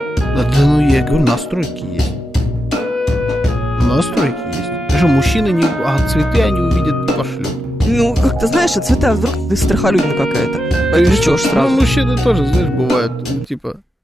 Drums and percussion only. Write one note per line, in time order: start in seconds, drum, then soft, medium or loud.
0.17 kick medium
0.17 closed hi-hat medium
0.17 low conga medium
0.38 cross-stick soft
0.54 closed hi-hat medium
0.90 kick medium
0.90 closed hi-hat medium
1.10 high conga medium
1.27 cross-stick loud
1.27 closed hi-hat medium
1.27 muted conga soft
1.63 closed hi-hat medium
1.63 high conga medium
1.63 low conga medium
1.82 low conga medium
1.99 kick medium
1.99 closed hi-hat medium
1.99 high conga medium
2.34 kick medium
2.34 closed hi-hat medium
2.34 muted conga soft
2.55 high conga medium
2.71 cross-stick loud
2.71 closed hi-hat medium
3.07 kick medium
3.07 closed hi-hat medium
3.07 low conga medium
3.28 cross-stick soft
3.44 kick loud
3.44 closed hi-hat medium
3.80 kick medium
3.80 closed hi-hat medium
4.00 high conga medium
4.17 cross-stick loud
4.17 closed hi-hat medium
4.53 closed hi-hat medium
4.53 muted conga soft
4.53 high conga medium
4.53 low conga medium
4.72 low conga medium
4.89 kick medium
4.89 closed hi-hat medium
4.89 muted conga soft
4.89 high conga medium
5.25 kick medium
5.25 closed hi-hat medium
5.46 high conga medium
5.62 cross-stick loud
5.62 closed hi-hat medium
5.62 muted conga soft
5.98 kick medium
5.98 closed hi-hat medium
5.98 muted conga soft
5.98 low conga medium
6.19 cross-stick soft
6.35 kick loud
6.35 closed hi-hat medium
6.71 kick medium
6.71 closed hi-hat medium
6.91 high conga medium
7.08 cross-stick loud
7.08 closed hi-hat medium
7.44 cross-stick soft
7.44 closed hi-hat medium
7.44 high conga medium
7.44 low conga medium
7.64 low conga medium
7.80 kick medium
7.80 closed hi-hat medium
7.80 muted conga soft
7.80 high conga medium
8.16 kick medium
8.16 closed hi-hat medium
8.38 high conga medium
8.52 cross-stick loud
8.52 closed hi-hat medium
8.52 muted conga soft
8.89 kick medium
8.89 closed hi-hat medium
8.89 low conga medium
9.09 cross-stick soft
9.26 closed hi-hat medium
9.26 muted conga soft
9.62 kick medium
9.62 closed hi-hat medium
9.62 muted conga soft
9.82 high conga medium
9.98 cross-stick loud
9.98 closed hi-hat medium
9.98 muted conga soft
10.34 cross-stick soft
10.34 closed hi-hat medium
10.34 high conga medium
10.34 low conga medium
10.54 low conga medium
10.71 kick medium
10.71 closed hi-hat medium
10.71 muted conga soft
10.71 high conga medium
11.07 kick medium
11.07 closed hi-hat medium
11.29 high conga medium
11.44 cross-stick loud
11.44 closed hi-hat medium
11.44 muted conga soft
11.80 kick medium
11.80 closed hi-hat medium
11.80 low conga medium
12.17 closed hi-hat medium
12.17 muted conga soft
12.53 kick medium
12.53 closed hi-hat medium
12.53 muted conga soft
12.72 high conga medium
12.89 cross-stick loud
12.89 closed hi-hat medium
12.89 muted conga soft
13.25 closed hi-hat medium
13.25 high conga medium
13.25 low conga medium